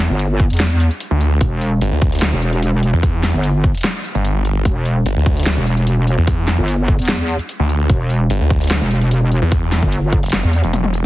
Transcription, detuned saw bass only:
0, 0, Header, 1, 2, 480
1, 0, Start_track
1, 0, Key_signature, 1, "minor"
1, 0, Tempo, 405405
1, 1668, Time_signature, 4, 2, 24, 8
1, 13089, End_track
2, 0, Start_track
2, 0, Title_t, "Detuned saw bass"
2, 0, Program_c, 0, 39
2, 1314, Note_on_c, 0, 38, 101
2, 1650, Note_off_c, 0, 38, 0
2, 2149, Note_on_c, 0, 31, 100
2, 2254, Note_off_c, 0, 31, 0
2, 2274, Note_on_c, 0, 38, 98
2, 2734, Note_off_c, 0, 38, 0
2, 3474, Note_on_c, 0, 40, 94
2, 3934, Note_off_c, 0, 40, 0
2, 4914, Note_on_c, 0, 31, 93
2, 5490, Note_off_c, 0, 31, 0
2, 5989, Note_on_c, 0, 31, 95
2, 6094, Note_off_c, 0, 31, 0
2, 6114, Note_on_c, 0, 38, 99
2, 6574, Note_off_c, 0, 38, 0
2, 7314, Note_on_c, 0, 40, 97
2, 7774, Note_off_c, 0, 40, 0
2, 8994, Note_on_c, 0, 38, 97
2, 9330, Note_off_c, 0, 38, 0
2, 9829, Note_on_c, 0, 31, 98
2, 9934, Note_off_c, 0, 31, 0
2, 9954, Note_on_c, 0, 38, 102
2, 10414, Note_off_c, 0, 38, 0
2, 11154, Note_on_c, 0, 40, 94
2, 11614, Note_off_c, 0, 40, 0
2, 12114, Note_on_c, 0, 30, 99
2, 12334, Note_off_c, 0, 30, 0
2, 12594, Note_on_c, 0, 28, 98
2, 13054, Note_off_c, 0, 28, 0
2, 13089, End_track
0, 0, End_of_file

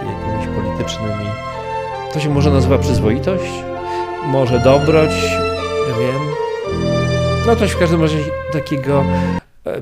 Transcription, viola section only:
0, 0, Header, 1, 2, 480
1, 0, Start_track
1, 0, Key_signature, -1, "major"
1, 0, Tempo, 743494
1, 54, Time_signature, 3, 2, 24, 8
1, 1493, Tempo, 726392
1, 5333, Tempo, 756620
1, 6133, End_track
2, 0, Start_track
2, 0, Title_t, "Viola section"
2, 0, Program_c, 0, 48
2, 50, Note_on_c, 0, 72, 63
2, 523, Note_off_c, 0, 72, 0
2, 530, Note_on_c, 0, 76, 64
2, 1009, Note_on_c, 0, 72, 64
2, 1010, Note_off_c, 0, 76, 0
2, 1491, Note_on_c, 0, 69, 71
2, 1492, Note_off_c, 0, 72, 0
2, 1959, Note_off_c, 0, 69, 0
2, 1966, Note_on_c, 0, 67, 61
2, 2201, Note_on_c, 0, 65, 75
2, 2209, Note_off_c, 0, 67, 0
2, 2930, Note_off_c, 0, 65, 0
2, 2938, Note_on_c, 0, 69, 91
2, 4350, Note_off_c, 0, 69, 0
2, 4377, Note_on_c, 0, 67, 67
2, 4857, Note_off_c, 0, 67, 0
2, 4865, Note_on_c, 0, 70, 64
2, 5086, Note_on_c, 0, 72, 75
2, 5099, Note_off_c, 0, 70, 0
2, 5801, Note_off_c, 0, 72, 0
2, 5810, Note_on_c, 0, 72, 86
2, 6133, Note_off_c, 0, 72, 0
2, 6133, End_track
0, 0, End_of_file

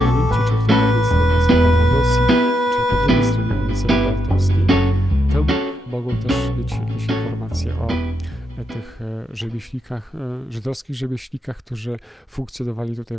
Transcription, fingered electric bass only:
0, 0, Header, 1, 2, 480
1, 0, Start_track
1, 0, Tempo, 801068
1, 653, Time_signature, 4, 2, 24, 8
1, 7772, End_track
2, 0, Start_track
2, 0, Title_t, "Fingered electric bass"
2, 0, Program_c, 0, 33
2, 0, Note_on_c, 0, 35, 84
2, 154, Note_off_c, 0, 35, 0
2, 183, Note_on_c, 0, 33, 90
2, 634, Note_off_c, 0, 33, 0
2, 662, Note_on_c, 0, 28, 91
2, 875, Note_off_c, 0, 28, 0
2, 903, Note_on_c, 0, 28, 96
2, 1115, Note_off_c, 0, 28, 0
2, 1142, Note_on_c, 0, 35, 81
2, 1355, Note_off_c, 0, 35, 0
2, 1746, Note_on_c, 0, 31, 76
2, 1846, Note_off_c, 0, 31, 0
2, 1861, Note_on_c, 0, 33, 94
2, 2074, Note_off_c, 0, 33, 0
2, 2099, Note_on_c, 0, 31, 87
2, 2552, Note_off_c, 0, 31, 0
2, 2580, Note_on_c, 0, 30, 101
2, 2793, Note_off_c, 0, 30, 0
2, 2820, Note_on_c, 0, 30, 99
2, 3033, Note_off_c, 0, 30, 0
2, 3061, Note_on_c, 0, 37, 99
2, 3274, Note_off_c, 0, 37, 0
2, 3666, Note_on_c, 0, 33, 91
2, 3765, Note_off_c, 0, 33, 0
2, 3781, Note_on_c, 0, 35, 91
2, 3994, Note_off_c, 0, 35, 0
2, 4022, Note_on_c, 0, 33, 99
2, 4473, Note_off_c, 0, 33, 0
2, 4501, Note_on_c, 0, 28, 108
2, 4713, Note_off_c, 0, 28, 0
2, 4740, Note_on_c, 0, 28, 91
2, 4953, Note_off_c, 0, 28, 0
2, 4981, Note_on_c, 0, 35, 94
2, 5194, Note_off_c, 0, 35, 0
2, 5587, Note_on_c, 0, 31, 81
2, 5686, Note_off_c, 0, 31, 0
2, 5700, Note_on_c, 0, 33, 85
2, 5913, Note_off_c, 0, 33, 0
2, 5940, Note_on_c, 0, 31, 93
2, 6391, Note_off_c, 0, 31, 0
2, 7772, End_track
0, 0, End_of_file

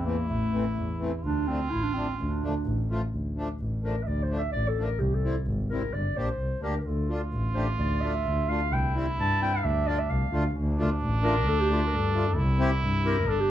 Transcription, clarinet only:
0, 0, Header, 1, 2, 480
1, 0, Start_track
1, 0, Key_signature, -1, "minor"
1, 0, Tempo, 469484
1, 293, Time_signature, 2, 2, 24, 8
1, 7970, Tempo, 455927
1, 13976, End_track
2, 0, Start_track
2, 0, Title_t, "Clarinet"
2, 0, Program_c, 0, 71
2, 56, Note_on_c, 0, 58, 81
2, 277, Note_off_c, 0, 58, 0
2, 283, Note_on_c, 0, 57, 85
2, 975, Note_off_c, 0, 57, 0
2, 1277, Note_on_c, 0, 62, 103
2, 1507, Note_on_c, 0, 60, 93
2, 1523, Note_off_c, 0, 62, 0
2, 1740, Note_on_c, 0, 64, 97
2, 1756, Note_off_c, 0, 60, 0
2, 1864, Note_on_c, 0, 62, 91
2, 1879, Note_off_c, 0, 64, 0
2, 1975, Note_on_c, 0, 60, 87
2, 1991, Note_off_c, 0, 62, 0
2, 2210, Note_off_c, 0, 60, 0
2, 2216, Note_on_c, 0, 62, 79
2, 2905, Note_off_c, 0, 62, 0
2, 3912, Note_on_c, 0, 70, 81
2, 4117, Note_on_c, 0, 76, 67
2, 4133, Note_off_c, 0, 70, 0
2, 4157, Note_on_c, 0, 74, 84
2, 4172, Note_off_c, 0, 76, 0
2, 4320, Note_on_c, 0, 72, 94
2, 4336, Note_off_c, 0, 74, 0
2, 4468, Note_off_c, 0, 72, 0
2, 4475, Note_on_c, 0, 76, 95
2, 4612, Note_off_c, 0, 76, 0
2, 4618, Note_on_c, 0, 74, 97
2, 4780, Note_on_c, 0, 69, 87
2, 4796, Note_off_c, 0, 74, 0
2, 4937, Note_on_c, 0, 70, 85
2, 4953, Note_off_c, 0, 69, 0
2, 5099, Note_on_c, 0, 67, 78
2, 5115, Note_off_c, 0, 70, 0
2, 5259, Note_on_c, 0, 69, 76
2, 5275, Note_off_c, 0, 67, 0
2, 5505, Note_off_c, 0, 69, 0
2, 5824, Note_on_c, 0, 70, 87
2, 6062, Note_on_c, 0, 74, 88
2, 6077, Note_off_c, 0, 70, 0
2, 6303, Note_on_c, 0, 72, 95
2, 6319, Note_off_c, 0, 74, 0
2, 6770, Note_off_c, 0, 72, 0
2, 6776, Note_on_c, 0, 70, 84
2, 6945, Note_off_c, 0, 70, 0
2, 6957, Note_on_c, 0, 70, 56
2, 7012, Note_on_c, 0, 69, 68
2, 7027, Note_off_c, 0, 70, 0
2, 7253, Note_off_c, 0, 69, 0
2, 7710, Note_on_c, 0, 72, 77
2, 7821, Note_off_c, 0, 72, 0
2, 7960, Note_on_c, 0, 74, 85
2, 8192, Note_on_c, 0, 76, 99
2, 8208, Note_off_c, 0, 74, 0
2, 8699, Note_on_c, 0, 77, 104
2, 8715, Note_off_c, 0, 76, 0
2, 8948, Note_on_c, 0, 79, 92
2, 8964, Note_off_c, 0, 77, 0
2, 9187, Note_off_c, 0, 79, 0
2, 9448, Note_on_c, 0, 81, 112
2, 9662, Note_off_c, 0, 81, 0
2, 9678, Note_on_c, 0, 79, 106
2, 9799, Note_on_c, 0, 77, 96
2, 9814, Note_off_c, 0, 79, 0
2, 9910, Note_on_c, 0, 76, 108
2, 9925, Note_off_c, 0, 77, 0
2, 10150, Note_on_c, 0, 74, 97
2, 10166, Note_off_c, 0, 76, 0
2, 10274, Note_on_c, 0, 76, 93
2, 10290, Note_off_c, 0, 74, 0
2, 10395, Note_on_c, 0, 77, 84
2, 10411, Note_off_c, 0, 76, 0
2, 10874, Note_off_c, 0, 77, 0
2, 11589, Note_on_c, 0, 70, 104
2, 11813, Note_off_c, 0, 70, 0
2, 11846, Note_on_c, 0, 69, 103
2, 11976, Note_on_c, 0, 67, 106
2, 11991, Note_off_c, 0, 69, 0
2, 12082, Note_off_c, 0, 67, 0
2, 12100, Note_on_c, 0, 65, 88
2, 12255, Note_on_c, 0, 70, 73
2, 12271, Note_off_c, 0, 65, 0
2, 12343, Note_on_c, 0, 69, 100
2, 12359, Note_off_c, 0, 70, 0
2, 12802, Note_off_c, 0, 69, 0
2, 13515, Note_on_c, 0, 70, 110
2, 13758, Note_on_c, 0, 69, 110
2, 13774, Note_off_c, 0, 70, 0
2, 13873, Note_on_c, 0, 67, 100
2, 13889, Note_off_c, 0, 69, 0
2, 13976, Note_off_c, 0, 67, 0
2, 13976, End_track
0, 0, End_of_file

